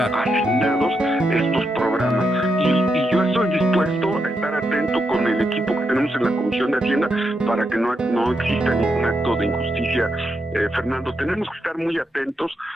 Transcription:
0.06 nylon-string guitar B3, flute E5
0.25 nylon-string guitar G#3 B3, flute G#5
0.44 nylon-string guitar A2, flute F#5
0.63 nylon-string guitar A3 C#4
0.81 nylon-string guitar A3
1.00 nylon-string guitar A3 C#4
1.20 nylon-string guitar E3, flute E5
1.39 nylon-string guitar A3 C#4
1.58 nylon-string guitar A3
1.79 nylon-string guitar A3 C#4
2.00 nylon-string guitar B2, flute D#5
2.20 nylon-string guitar F#3 B3
2.43 nylon-string guitar F#3
2.65 nylon-string guitar F#3 B3
2.88 nylon-string guitar B3
3.12 nylon-string guitar F#3 B3
3.35 nylon-string guitar F#3, flute D#5
3.60 nylon-string guitar F#3 B3
3.86 nylon-string guitar E3, flute E5
4.12 nylon-string guitar G#3 B3
4.37 nylon-string guitar G#3
4.62 nylon-string guitar G#3 B3
4.88 nylon-string guitar B3
5.14 nylon-string guitar G#3 B3
5.40 nylon-string guitar G#3
5.67 nylon-string guitar G#3 B3
5.95 nylon-string guitar B2
6.24 nylon-string guitar G#3 B3
6.52 nylon-string guitar B3
6.81 nylon-string guitar G#3 B3
7.11 nylon-string guitar G#3
7.40 nylon-string guitar G#3 B3
7.70 nylon-string guitar B3
7.99 nylon-string guitar G#3 B3
8.26 nylon-string guitar E2, flute E5
8.38 nylon-string guitar B2
8.49 nylon-string guitar G#3
8.61 nylon-string guitar B3
8.72 nylon-string guitar E4
8.83 nylon-string guitar G#4

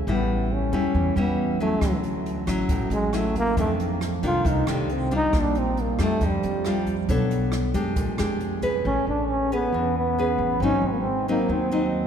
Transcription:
0.07 upright bass A1, nylon-string guitar A2 G3 C#4 E4, trombone B3
0.53 trombone C#4
0.72 upright bass E2, nylon-string guitar G3 C#4 E4
0.94 upright bass E2, nylon-string guitar E3
1.16 upright bass E2, nylon-string guitar G3 C#4 E4, trombone B3
1.60 nylon-string guitar F#3 C#4 E4, trombone A3
1.81 upright bass D2, nylon-string guitar D3, kick, cross-stick, closed hi-hat
2.03 closed hi-hat
2.26 closed hi-hat
2.47 upright bass A1, nylon-string guitar F#3 C#4 E4, kick, cross-stick, closed hi-hat
2.69 upright bass A1, nylon-string guitar A2, trombone F#3, kick, closed hi-hat
2.90 upright bass A1, trombone G#3, closed hi-hat
3.13 nylon-string guitar F#3 C#4 E4, trombone A3, cross-stick, closed hi-hat
3.35 trombone A#3, kick, closed hi-hat
3.57 upright bass F2, nylon-string guitar F2 D#3 A3 D4, trombone A3, kick, closed hi-hat
3.80 closed hi-hat
4.01 cross-stick, closed hi-hat
4.23 upright bass C2, nylon-string guitar D#3 A3 D4, trombone F4, kick, closed hi-hat
4.45 upright bass C2, nylon-string guitar C3, kick, closed hi-hat
4.49 trombone D#4
4.67 upright bass C2, nylon-string guitar D#3 A3 D4, trombone G3, cross-stick, closed hi-hat
4.89 trombone C4, closed hi-hat
5.11 nylon-string guitar G3 D4 F4, kick, closed hi-hat
5.16 trombone D#4
5.33 upright bass A#1, nylon-string guitar A#2, kick, cross-stick, closed hi-hat
5.40 trombone D4
5.55 trombone C4, closed hi-hat
5.77 closed hi-hat
5.81 trombone A#3
5.99 upright bass F2, nylon-string guitar G3 D4 F4, trombone A3, kick, cross-stick, closed hi-hat
6.21 upright bass F2, nylon-string guitar F3, kick, closed hi-hat
6.27 trombone G3
6.43 upright bass F2, closed hi-hat
6.65 nylon-string guitar G3 D4 F4, cross-stick, closed hi-hat
6.86 kick, closed hi-hat
7.09 upright bass B1, nylon-string guitar B3 D4 A4 C#5, kick, closed hi-hat
7.31 closed hi-hat
7.52 cross-stick, closed hi-hat
7.74 upright bass F#2, nylon-string guitar G#3 D4 G4, kick, closed hi-hat
7.96 upright bass A#1, nylon-string guitar A#2, kick, closed hi-hat
8.18 upright bass F2, nylon-string guitar G#3 D4 G4, cross-stick, closed hi-hat
8.40 closed hi-hat
8.62 nylon-string guitar C#4 G#4 B4, kick, closed hi-hat
8.85 upright bass A1, nylon-string guitar A3, trombone C#4
9.07 upright bass A1, trombone D4
9.28 trombone C#4
9.52 trombone B3, nylon-string guitar C#4 G#4 B4
9.73 upright bass E2, nylon-string guitar E3
9.98 trombone B3
10.18 nylon-string guitar C#4 G#4 B4
10.38 upright bass A1
10.60 upright bass G#1, nylon-string guitar G#2 F#3 C4 D#4, trombone C#4
10.82 upright bass G#1
10.86 trombone C4
10.92 trombone A#3
11.01 trombone C4
11.28 nylon-string guitar F#3 C4 D#4, trombone A#3
11.49 upright bass D#2, nylon-string guitar D#3, trombone C4
11.71 nylon-string guitar F#3 C4 D#4

